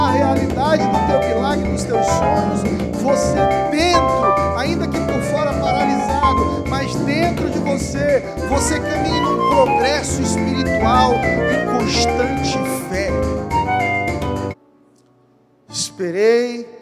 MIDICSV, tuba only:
0, 0, Header, 1, 2, 480
1, 0, Start_track
1, 0, Tempo, 285714
1, 128, Time_signature, 4, 2, 24, 8
1, 24439, End_track
2, 0, Start_track
2, 0, Title_t, "Tuba"
2, 0, Program_c, 0, 58
2, 0, Note_on_c, 0, 42, 90
2, 755, Note_off_c, 0, 42, 0
2, 835, Note_on_c, 0, 35, 94
2, 1511, Note_off_c, 0, 35, 0
2, 1559, Note_on_c, 0, 40, 90
2, 2674, Note_off_c, 0, 40, 0
2, 2759, Note_on_c, 0, 35, 90
2, 3435, Note_off_c, 0, 35, 0
2, 3477, Note_on_c, 0, 29, 97
2, 4595, Note_off_c, 0, 29, 0
2, 4681, Note_on_c, 0, 34, 90
2, 5358, Note_off_c, 0, 34, 0
2, 5399, Note_on_c, 0, 36, 98
2, 6080, Note_off_c, 0, 36, 0
2, 6606, Note_on_c, 0, 36, 96
2, 7282, Note_off_c, 0, 36, 0
2, 7330, Note_on_c, 0, 40, 91
2, 8446, Note_off_c, 0, 40, 0
2, 8538, Note_on_c, 0, 35, 86
2, 9211, Note_off_c, 0, 35, 0
2, 9257, Note_on_c, 0, 33, 93
2, 10371, Note_off_c, 0, 33, 0
2, 10461, Note_on_c, 0, 30, 97
2, 11134, Note_off_c, 0, 30, 0
2, 11175, Note_on_c, 0, 35, 96
2, 12291, Note_off_c, 0, 35, 0
2, 12387, Note_on_c, 0, 31, 100
2, 13058, Note_off_c, 0, 31, 0
2, 13107, Note_on_c, 0, 36, 86
2, 13780, Note_off_c, 0, 36, 0
2, 14309, Note_on_c, 0, 43, 93
2, 14979, Note_off_c, 0, 43, 0
2, 15030, Note_on_c, 0, 34, 93
2, 16138, Note_off_c, 0, 34, 0
2, 16221, Note_on_c, 0, 39, 84
2, 16894, Note_off_c, 0, 39, 0
2, 16937, Note_on_c, 0, 41, 96
2, 18049, Note_off_c, 0, 41, 0
2, 18133, Note_on_c, 0, 36, 97
2, 18807, Note_off_c, 0, 36, 0
2, 18856, Note_on_c, 0, 34, 97
2, 19965, Note_off_c, 0, 34, 0
2, 20055, Note_on_c, 0, 39, 91
2, 20725, Note_off_c, 0, 39, 0
2, 20772, Note_on_c, 0, 32, 91
2, 21444, Note_off_c, 0, 32, 0
2, 21972, Note_on_c, 0, 44, 99
2, 22640, Note_off_c, 0, 44, 0
2, 22684, Note_on_c, 0, 43, 88
2, 23792, Note_off_c, 0, 43, 0
2, 23875, Note_on_c, 0, 43, 90
2, 24439, Note_off_c, 0, 43, 0
2, 24439, End_track
0, 0, End_of_file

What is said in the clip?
a realidade do teu milagre, dos teus sonhos, você dentro, ainda que por fora paralisado, mas dentro de você, você caminhe num progresso espiritual em constante fé. Esperei